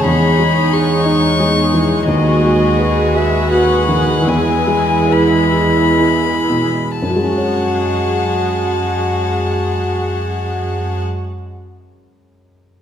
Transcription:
0.00 2.06 G#4 soft
0.00 2.05 C#5 soft
0.05 2.04 E2 soft
0.05 2.05 E2 soft
0.05 4.25 G#3 soft
0.05 2.09 D#4 soft
0.05 0.74 B5 medium
0.39 0.93 G#3 soft
0.72 1.26 G#4 soft
0.72 2.08 C#6 medium
1.05 1.60 D#4 soft
1.40 1.94 G#3 soft
1.74 2.08 E3 soft
2.07 4.24 D#2 soft
2.07 4.24 F#4 soft
2.07 6.69 G#4 soft
2.07 6.73 B4 soft
2.07 3.18 D#5 medium
2.43 3.01 G#3 soft
2.79 3.37 B4 soft
3.14 3.74 G#4 soft
3.14 3.52 E5 medium
3.51 4.12 F#4 soft
3.51 4.30 F#5 medium
3.89 4.28 D#3 soft
4.27 6.97 E2 soft
4.27 6.74 E2 soft
4.27 6.70 G#3 soft
4.27 6.69 E4 soft
4.27 5.13 G#5 medium
4.67 5.36 G#3 soft
5.08 5.81 B4 soft
5.08 7.03 B5 medium
5.52 6.29 G#4 soft
6.00 6.81 E4 soft
6.50 7.01 B2 soft
7.02 11.00 F#2 soft
7.02 11.00 G#3 soft
7.02 10.99 F#4 soft
7.02 11.00 G#4 soft
7.02 11.01 F#5 soft
7.02 11.02 A5 soft
7.09 11.07 F#3 soft
7.16 11.14 G#3 soft
7.23 11.21 C#4 soft
7.30 11.28 F#4 soft
7.37 11.35 C#5 soft

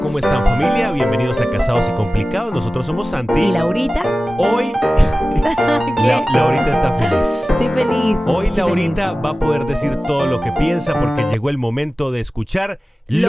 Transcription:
0.23 0.55 G2 medium
0.23 0.45 G4 medium
0.23 0.45 B4 medium
0.23 0.42 D5 medium
0.46 0.59 F5 medium
0.62 0.83 F3 soft
0.62 0.83 B3 soft
0.62 0.84 D4 soft
0.62 0.98 B4 medium
0.62 0.98 D5 medium
0.62 0.94 G5 loud
1.00 1.32 C3 medium
1.00 1.29 A#4 medium
1.00 1.29 C5 medium
1.00 1.26 E5 medium
1.31 1.38 C5 medium
1.37 1.58 G3 soft
1.37 1.59 A#3 soft
1.37 1.59 C4 soft
1.37 1.57 D5 medium
1.59 1.73 E5 medium
1.75 2.08 F2 medium
1.75 3.09 A#4 medium
1.75 3.09 D5 medium
1.75 2.92 F5 medium
2.14 2.35 F3 soft
2.14 2.35 A#3 soft
2.14 2.36 D4 soft
2.52 2.84 F2 medium
2.90 3.11 F3 soft
2.90 3.11 A3 soft
2.90 3.11 C4 soft
3.29 3.61 A#2 medium
3.29 3.58 D4 medium
3.29 3.58 F4 medium
3.29 3.55 A#4 medium
3.59 3.85 D#5 medium
3.66 3.87 F3 soft
3.66 3.88 A#3 soft
3.66 3.88 D4 soft
3.89 4.02 F5 medium
4.04 4.37 A#2 medium
4.04 4.27 G#4 medium
4.04 4.27 A#4 medium
4.04 4.24 D5 medium
4.27 4.40 G5 medium
4.43 4.64 G#3 soft
4.43 4.64 A#3 soft
4.43 4.65 D4 soft
4.43 4.72 A#4 medium
4.43 4.72 D5 medium
4.43 4.69 F5 medium
4.74 4.82 G5 medium
4.82 5.14 D#2 medium
4.82 5.11 G4 medium
4.82 5.11 A#4 medium
4.82 5.08 D#5 medium
5.13 5.38 G5 medium
5.20 5.41 G3 soft
5.20 5.41 A#3 soft
5.20 5.41 D4 soft
5.42 5.56 A5 medium
5.58 5.90 A#2 medium
5.58 5.80 A#4 medium
5.58 5.80 D5 medium
5.58 5.77 F5 medium
5.80 5.94 A#5 medium
5.97 6.18 A#3 medium
5.97 6.18 D4 medium
5.97 6.23 A5 loud
6.27 6.35 A#5 loud
6.34 6.65 D#1 medium
6.34 6.65 D#2 medium
6.34 6.56 A#4 medium
6.34 6.56 D#5 medium
6.34 6.54 G5 loud
6.57 6.70 F5 medium
6.72 7.03 A#1 medium
6.72 7.02 A#4 medium
6.72 7.02 D#5 medium
6.72 6.99 G5 loud
7.04 7.11 F5 medium
7.11 7.32 G3 soft
7.11 7.32 A#3 soft
7.11 7.32 D#4 soft
7.11 7.40 G4 medium
7.11 7.40 A#4 medium
7.11 7.37 D#5 medium
7.43 7.50 D5 medium
7.49 7.80 D#1 medium
7.49 7.80 D#2 medium
7.49 7.75 C5 medium
7.80 7.88 A#4 medium
7.88 8.19 F2 medium
7.88 8.20 A3 medium
7.88 9.22 C4 medium
7.88 9.22 F4 medium
7.88 9.05 A4 medium
8.26 8.55 F1 medium
8.26 8.55 F2 medium
8.65 8.93 G1 medium
8.65 8.94 G2 medium
9.04 9.32 A1 medium
9.04 9.32 A2 medium
9.41 9.74 A#2 medium
9.41 9.67 A#4 medium
9.73 9.98 D#5 medium
9.81 10.02 F3 soft
9.81 10.02 A#3 soft
9.81 10.02 D4 soft
10.05 10.17 F5 medium
10.19 10.51 F2 medium
10.19 10.38 D5 medium
10.42 10.54 G5 medium
10.56 10.77 F3 soft
10.56 10.77 A#3 soft
10.56 10.78 D4 medium
10.56 10.82 F5 medium
10.87 11.12 D5 medium
10.94 11.27 D3 medium
11.18 11.30 C5 medium

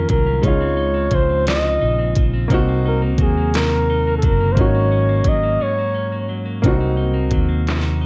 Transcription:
0.00 0.38 D#3 medium
0.00 0.42 D#3 medium
0.00 0.39 A#3 medium
0.00 0.26 C#4 medium
0.00 0.40 C#4 medium
0.00 0.42 F4 medium
0.00 0.45 F4 medium
0.00 0.10 A#4 loud
0.09 0.41 C2 loud
0.09 0.50 F#3 medium
0.09 0.46 A#4 medium
0.09 kick loud
0.09 closed hi-hat medium
0.26 0.60 C#4 medium
0.42 1.09 C#2 loud
0.42 1.45 C#3 medium
0.42 2.45 G#3 medium
0.42 0.76 D#4 medium
0.42 2.47 D#4 medium
0.42 1.16 C#5 loud
0.42 kick loud
0.42 closed hi-hat medium
0.47 2.48 F4 medium
0.60 0.94 C4 medium
0.77 1.47 D#4 medium
0.94 1.29 C4 medium
1.11 1.77 C#2 loud
1.11 2.16 F3 medium
1.11 1.48 C5 loud
1.11 kick loud
1.11 closed hi-hat medium
1.29 1.64 C4 medium
1.47 2.50 C#3 medium
1.47 1.81 D#4 medium
1.47 2.21 D#5 loud
1.47 snare loud
1.47 closed hi-hat medium
1.64 1.98 C4 medium
1.82 2.13 A#1 medium
1.82 2.51 D#4 medium
1.99 2.33 C4 medium
2.16 2.48 A#1 medium
2.16 2.58 F3 medium
2.16 kick medium
2.16 closed hi-hat medium
2.34 2.68 C4 medium
2.48 3.19 C2 loud
2.48 3.53 C3 medium
2.48 4.52 A#3 medium
2.48 4.53 C4 medium
2.48 2.85 D#4 medium
2.48 4.54 D#4 medium
2.48 kick loud
2.48 closed hi-hat medium
2.54 4.55 F#4 medium
2.69 3.02 A#3 medium
2.86 3.55 D#4 medium
2.86 3.02 A#4 medium
3.02 3.37 A#3 medium
3.18 4.26 D#2 medium
3.18 4.24 F#3 medium
3.18 3.58 G#4 medium
3.18 kick medium
3.18 closed hi-hat medium
3.37 3.71 A#3 medium
3.54 4.64 C3 medium
3.54 3.90 D#4 medium
3.54 4.17 A#4 loud
3.54 snare loud
3.54 closed hi-hat medium
3.71 4.07 A#3 medium
3.90 4.58 D#4 medium
4.07 4.40 A#3 medium
4.18 4.27 A4 medium
4.22 4.58 F#1 loud
4.22 5.26 F#3 medium
4.22 4.54 A#4 loud
4.22 kick medium
4.22 closed hi-hat medium
4.41 4.74 A#3 medium
4.53 6.59 A#3 medium
4.53 4.62 C5 medium
4.57 5.22 G#1 loud
4.57 5.59 G#2 medium
4.57 6.60 C#4 medium
4.57 4.90 C#4 medium
4.57 6.61 D#4 medium
4.57 6.62 F#4 medium
4.57 5.30 C#5 loud
4.57 kick loud
4.57 closed hi-hat medium
4.75 5.09 A#3 medium
4.92 5.60 C#4 medium
5.09 5.43 A#3 medium
5.24 5.57 G#1 medium
5.24 6.29 F#3 medium
5.24 kick loud
5.24 closed hi-hat medium
5.29 5.64 D#5 loud
5.43 5.78 A#3 medium
5.61 6.71 G#2 medium
5.61 5.93 C#4 medium
5.61 6.39 C#5 loud
5.79 6.12 A#3 medium
5.95 6.63 C#4 medium
6.12 6.45 A#3 medium
6.29 7.32 F#3 medium
6.46 6.80 A#3 medium
6.62 7.33 C2 loud
6.62 7.66 C3 medium
6.62 8.05 A#3 medium
6.62 8.05 C4 medium
6.62 6.71 D4 medium
6.62 6.97 D#4 medium
6.62 kick loud
6.62 closed hi-hat medium
6.67 8.05 F#4 medium
6.72 8.05 D#4 medium
6.80 7.13 A#3 medium
6.97 7.67 D#4 medium
7.14 7.48 A#3 medium
7.31 8.05 D#2 medium
7.31 8.05 F#3 medium
7.31 kick loud
7.31 closed hi-hat medium
7.49 7.83 A#3 medium
7.67 8.05 C3 medium
7.67 8.01 D#4 medium
7.67 snare loud
7.67 closed hi-hat medium
7.84 8.05 A#3 medium
8.01 8.05 D#4 medium

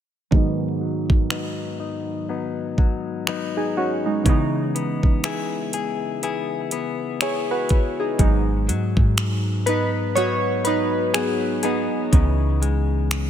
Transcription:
0.31 4.26 G#2 medium
0.31 4.21 D#3 medium
0.31 4.22 F#3 medium
0.31 2.75 G#3 medium
0.31 kick loud
0.35 2.75 B3 medium
0.35 2.76 D#4 medium
0.81 1.29 F#3 medium
1.10 kick medium
1.30 2.28 F#3 medium
1.30 2.29 B3 medium
1.30 1.79 D#4 medium
1.30 finger snap loud
1.80 2.29 D#4 medium
2.29 2.77 F#3 medium
2.29 3.28 B3 medium
2.29 3.28 D#4 medium
2.78 3.27 F#3 medium
2.78 kick medium
3.27 4.37 F#3 medium
3.27 4.75 B3 medium
3.27 4.38 D#4 medium
3.27 finger snap medium
3.57 3.76 D#4 medium
3.57 3.76 G#4 medium
3.77 4.04 C#4 medium
3.77 4.04 F#4 medium
4.06 4.25 G#3 medium
4.06 4.28 D#4 medium
4.24 8.14 C#3 medium
4.24 8.19 C#3 medium
4.24 8.15 E3 medium
4.24 8.15 G#3 medium
4.24 kick loud
4.24 closed hi-hat medium
4.28 8.16 B3 medium
4.28 7.19 D#4 medium
4.75 5.24 B3 medium
4.75 closed hi-hat medium
5.03 kick medium
5.24 6.23 B3 medium
5.24 6.22 E4 medium
5.24 5.73 G#4 medium
5.24 finger snap loud
5.24 closed hi-hat medium
5.73 6.24 G#4 medium
5.73 closed hi-hat medium
6.23 6.72 B3 medium
6.23 7.21 E4 medium
6.23 7.22 G#4 medium
6.23 closed hi-hat medium
6.71 7.21 B3 medium
6.71 closed hi-hat medium
7.21 9.66 B3 medium
7.21 8.31 E4 medium
7.21 7.49 G#4 medium
7.21 8.72 G#4 medium
7.21 7.48 C#5 medium
7.21 finger snap medium
7.21 closed hi-hat medium
7.51 7.97 F#4 medium
7.51 7.97 B4 medium
7.69 kick medium
7.69 closed hi-hat medium
8.00 8.20 D#4 soft
8.00 8.46 G#4 medium
8.19 8.70 G#1 loud
8.19 12.13 G#2 medium
8.19 12.09 F#3 medium
8.19 11.15 B3 soft
8.19 9.67 D#4 medium
8.19 kick loud
8.19 closed hi-hat medium
8.69 8.96 G#2 medium
8.69 10.15 F#3 medium
8.69 closed hi-hat medium
8.97 11.88 G#2 medium
8.97 kick medium
9.17 finger snap loud
9.17 closed hi-hat medium
9.66 10.16 B3 medium
9.66 10.13 D#4 medium
9.66 10.17 B4 medium
9.66 closed hi-hat medium
10.15 11.13 F#3 medium
10.15 11.64 B3 medium
10.15 11.63 D#4 medium
10.15 10.62 F#4 medium
10.15 10.66 C#5 loud
10.15 closed hi-hat medium
10.64 11.12 D#4 medium
10.64 11.15 B4 medium
10.64 closed hi-hat medium
11.14 11.62 F#3 medium
11.14 11.61 B3 medium
11.14 11.60 G#4 medium
11.14 finger snap medium
11.14 closed hi-hat medium
11.63 12.24 F#3 medium
11.63 13.30 B3 medium
11.63 12.12 B3 medium
11.63 12.25 D#4 medium
11.63 13.30 G#4 medium
11.63 closed hi-hat medium
12.12 13.30 C#2 loud
12.12 13.30 C#3 medium
12.12 13.30 E3 medium
12.12 13.30 B3 soft
12.12 13.30 D#4 medium
12.12 kick loud
12.12 closed hi-hat medium
12.62 13.30 G#3 medium
12.62 closed hi-hat medium
13.11 finger snap loud
13.11 closed hi-hat medium

